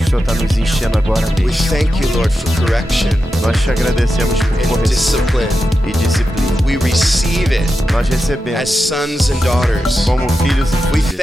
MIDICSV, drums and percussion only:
0, 0, Header, 1, 2, 480
1, 0, Start_track
1, 0, Tempo, 434783
1, 556, Time_signature, 4, 2, 24, 8
1, 12264, End_track
2, 0, Start_track
2, 0, Title_t, "Drums"
2, 76, Note_on_c, 9, 36, 124
2, 76, Note_on_c, 9, 42, 65
2, 186, Note_off_c, 9, 36, 0
2, 186, Note_off_c, 9, 42, 0
2, 316, Note_on_c, 9, 46, 95
2, 426, Note_off_c, 9, 46, 0
2, 436, Note_on_c, 9, 42, 63
2, 546, Note_off_c, 9, 42, 0
2, 556, Note_on_c, 9, 36, 120
2, 556, Note_on_c, 9, 42, 65
2, 666, Note_off_c, 9, 36, 0
2, 666, Note_off_c, 9, 42, 0
2, 796, Note_on_c, 9, 46, 110
2, 906, Note_off_c, 9, 46, 0
2, 916, Note_on_c, 9, 42, 62
2, 1026, Note_off_c, 9, 42, 0
2, 1036, Note_on_c, 9, 36, 127
2, 1036, Note_on_c, 9, 42, 64
2, 1146, Note_off_c, 9, 36, 0
2, 1147, Note_off_c, 9, 42, 0
2, 1276, Note_on_c, 9, 46, 96
2, 1386, Note_off_c, 9, 46, 0
2, 1396, Note_on_c, 9, 42, 59
2, 1507, Note_off_c, 9, 42, 0
2, 1516, Note_on_c, 9, 36, 120
2, 1516, Note_on_c, 9, 42, 61
2, 1626, Note_off_c, 9, 36, 0
2, 1627, Note_off_c, 9, 42, 0
2, 1756, Note_on_c, 9, 46, 108
2, 1867, Note_off_c, 9, 46, 0
2, 1876, Note_on_c, 9, 42, 62
2, 1987, Note_off_c, 9, 42, 0
2, 1996, Note_on_c, 9, 36, 122
2, 1996, Note_on_c, 9, 42, 65
2, 2106, Note_off_c, 9, 36, 0
2, 2107, Note_off_c, 9, 42, 0
2, 2236, Note_on_c, 9, 46, 91
2, 2346, Note_off_c, 9, 46, 0
2, 2356, Note_on_c, 9, 42, 63
2, 2467, Note_off_c, 9, 42, 0
2, 2476, Note_on_c, 9, 36, 118
2, 2476, Note_on_c, 9, 42, 64
2, 2587, Note_off_c, 9, 36, 0
2, 2587, Note_off_c, 9, 42, 0
2, 2716, Note_on_c, 9, 46, 110
2, 2827, Note_off_c, 9, 46, 0
2, 2837, Note_on_c, 9, 42, 63
2, 2947, Note_off_c, 9, 42, 0
2, 2956, Note_on_c, 9, 36, 122
2, 2957, Note_on_c, 9, 39, 112
2, 2957, Note_on_c, 9, 42, 66
2, 3067, Note_off_c, 9, 36, 0
2, 3067, Note_off_c, 9, 39, 0
2, 3067, Note_off_c, 9, 42, 0
2, 3196, Note_on_c, 9, 46, 92
2, 3307, Note_off_c, 9, 46, 0
2, 3317, Note_on_c, 9, 42, 60
2, 3427, Note_off_c, 9, 42, 0
2, 3436, Note_on_c, 9, 36, 113
2, 3437, Note_on_c, 9, 42, 60
2, 3547, Note_off_c, 9, 36, 0
2, 3547, Note_off_c, 9, 42, 0
2, 3677, Note_on_c, 9, 46, 106
2, 3787, Note_off_c, 9, 46, 0
2, 3796, Note_on_c, 9, 42, 62
2, 3907, Note_off_c, 9, 42, 0
2, 3916, Note_on_c, 9, 36, 120
2, 3917, Note_on_c, 9, 39, 117
2, 3917, Note_on_c, 9, 42, 65
2, 4027, Note_off_c, 9, 36, 0
2, 4027, Note_off_c, 9, 39, 0
2, 4027, Note_off_c, 9, 42, 0
2, 4157, Note_on_c, 9, 46, 90
2, 4267, Note_off_c, 9, 46, 0
2, 4277, Note_on_c, 9, 42, 64
2, 4387, Note_off_c, 9, 42, 0
2, 4396, Note_on_c, 9, 36, 115
2, 4397, Note_on_c, 9, 42, 67
2, 4507, Note_off_c, 9, 36, 0
2, 4507, Note_off_c, 9, 42, 0
2, 4636, Note_on_c, 9, 46, 103
2, 4747, Note_off_c, 9, 46, 0
2, 4757, Note_on_c, 9, 42, 65
2, 4867, Note_off_c, 9, 42, 0
2, 4876, Note_on_c, 9, 36, 116
2, 4877, Note_on_c, 9, 39, 116
2, 4877, Note_on_c, 9, 42, 65
2, 4987, Note_off_c, 9, 36, 0
2, 4987, Note_off_c, 9, 39, 0
2, 4987, Note_off_c, 9, 42, 0
2, 5117, Note_on_c, 9, 46, 91
2, 5227, Note_off_c, 9, 46, 0
2, 5236, Note_on_c, 9, 42, 63
2, 5347, Note_off_c, 9, 42, 0
2, 5356, Note_on_c, 9, 36, 110
2, 5356, Note_on_c, 9, 42, 64
2, 5467, Note_off_c, 9, 36, 0
2, 5467, Note_off_c, 9, 42, 0
2, 5596, Note_on_c, 9, 46, 106
2, 5706, Note_off_c, 9, 46, 0
2, 5716, Note_on_c, 9, 39, 35
2, 5716, Note_on_c, 9, 42, 62
2, 5827, Note_off_c, 9, 39, 0
2, 5827, Note_off_c, 9, 42, 0
2, 5836, Note_on_c, 9, 36, 118
2, 5836, Note_on_c, 9, 39, 117
2, 5836, Note_on_c, 9, 42, 67
2, 5946, Note_off_c, 9, 39, 0
2, 5946, Note_off_c, 9, 42, 0
2, 5947, Note_off_c, 9, 36, 0
2, 6076, Note_on_c, 9, 46, 91
2, 6186, Note_off_c, 9, 46, 0
2, 6196, Note_on_c, 9, 42, 63
2, 6306, Note_off_c, 9, 42, 0
2, 6316, Note_on_c, 9, 36, 119
2, 6316, Note_on_c, 9, 42, 71
2, 6426, Note_off_c, 9, 36, 0
2, 6426, Note_off_c, 9, 42, 0
2, 6556, Note_on_c, 9, 46, 103
2, 6666, Note_off_c, 9, 46, 0
2, 6676, Note_on_c, 9, 42, 70
2, 6786, Note_off_c, 9, 42, 0
2, 6796, Note_on_c, 9, 36, 119
2, 6796, Note_on_c, 9, 39, 120
2, 6796, Note_on_c, 9, 42, 69
2, 6906, Note_off_c, 9, 39, 0
2, 6906, Note_off_c, 9, 42, 0
2, 6907, Note_off_c, 9, 36, 0
2, 7036, Note_on_c, 9, 46, 86
2, 7146, Note_off_c, 9, 46, 0
2, 7156, Note_on_c, 9, 42, 66
2, 7266, Note_off_c, 9, 42, 0
2, 7276, Note_on_c, 9, 36, 115
2, 7276, Note_on_c, 9, 42, 66
2, 7386, Note_off_c, 9, 42, 0
2, 7387, Note_off_c, 9, 36, 0
2, 7516, Note_on_c, 9, 46, 101
2, 7626, Note_off_c, 9, 46, 0
2, 7636, Note_on_c, 9, 42, 68
2, 7746, Note_off_c, 9, 42, 0
2, 7756, Note_on_c, 9, 36, 115
2, 7756, Note_on_c, 9, 39, 124
2, 7756, Note_on_c, 9, 42, 72
2, 7866, Note_off_c, 9, 39, 0
2, 7866, Note_off_c, 9, 42, 0
2, 7867, Note_off_c, 9, 36, 0
2, 7996, Note_on_c, 9, 46, 90
2, 8107, Note_off_c, 9, 46, 0
2, 8116, Note_on_c, 9, 42, 69
2, 8227, Note_off_c, 9, 42, 0
2, 8236, Note_on_c, 9, 36, 115
2, 8236, Note_on_c, 9, 42, 73
2, 8347, Note_off_c, 9, 36, 0
2, 8347, Note_off_c, 9, 42, 0
2, 8477, Note_on_c, 9, 46, 110
2, 8587, Note_off_c, 9, 46, 0
2, 8597, Note_on_c, 9, 42, 71
2, 8707, Note_off_c, 9, 42, 0
2, 8716, Note_on_c, 9, 36, 115
2, 8717, Note_on_c, 9, 39, 122
2, 8717, Note_on_c, 9, 42, 67
2, 8827, Note_off_c, 9, 36, 0
2, 8827, Note_off_c, 9, 39, 0
2, 8827, Note_off_c, 9, 42, 0
2, 8957, Note_on_c, 9, 46, 91
2, 9067, Note_off_c, 9, 46, 0
2, 9077, Note_on_c, 9, 42, 69
2, 9187, Note_off_c, 9, 42, 0
2, 10156, Note_on_c, 9, 36, 121
2, 10156, Note_on_c, 9, 42, 72
2, 10156, Note_on_c, 9, 49, 110
2, 10267, Note_off_c, 9, 36, 0
2, 10267, Note_off_c, 9, 42, 0
2, 10267, Note_off_c, 9, 49, 0
2, 10396, Note_on_c, 9, 46, 110
2, 10396, Note_on_c, 9, 76, 39
2, 10507, Note_off_c, 9, 46, 0
2, 10507, Note_off_c, 9, 76, 0
2, 10516, Note_on_c, 9, 42, 70
2, 10627, Note_off_c, 9, 42, 0
2, 10636, Note_on_c, 9, 36, 126
2, 10636, Note_on_c, 9, 39, 127
2, 10636, Note_on_c, 9, 42, 71
2, 10747, Note_off_c, 9, 36, 0
2, 10747, Note_off_c, 9, 39, 0
2, 10747, Note_off_c, 9, 42, 0
2, 10876, Note_on_c, 9, 46, 92
2, 10876, Note_on_c, 9, 76, 76
2, 10987, Note_off_c, 9, 46, 0
2, 10987, Note_off_c, 9, 76, 0
2, 10996, Note_on_c, 9, 42, 69
2, 11107, Note_off_c, 9, 42, 0
2, 11116, Note_on_c, 9, 36, 119
2, 11116, Note_on_c, 9, 42, 67
2, 11227, Note_off_c, 9, 36, 0
2, 11227, Note_off_c, 9, 42, 0
2, 11236, Note_on_c, 9, 76, 38
2, 11347, Note_off_c, 9, 76, 0
2, 11356, Note_on_c, 9, 46, 112
2, 11467, Note_off_c, 9, 46, 0
2, 11476, Note_on_c, 9, 42, 70
2, 11587, Note_off_c, 9, 42, 0
2, 11596, Note_on_c, 9, 36, 123
2, 11596, Note_on_c, 9, 39, 127
2, 11596, Note_on_c, 9, 42, 71
2, 11707, Note_off_c, 9, 36, 0
2, 11707, Note_off_c, 9, 39, 0
2, 11707, Note_off_c, 9, 42, 0
2, 11716, Note_on_c, 9, 76, 82
2, 11827, Note_off_c, 9, 76, 0
2, 11836, Note_on_c, 9, 46, 92
2, 11947, Note_off_c, 9, 46, 0
2, 11957, Note_on_c, 9, 42, 73
2, 12067, Note_off_c, 9, 42, 0
2, 12076, Note_on_c, 9, 36, 127
2, 12077, Note_on_c, 9, 42, 68
2, 12077, Note_on_c, 9, 76, 38
2, 12187, Note_off_c, 9, 36, 0
2, 12187, Note_off_c, 9, 42, 0
2, 12187, Note_off_c, 9, 76, 0
2, 12264, End_track
0, 0, End_of_file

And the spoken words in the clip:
o Senhor está nos enchendo agora We mesmo. thank you, Lord, for correction Nós te agradecemos por and correção discipline. e disciplina. We receive it Nós recebemos as sons and daughters. como filhos e We filhas.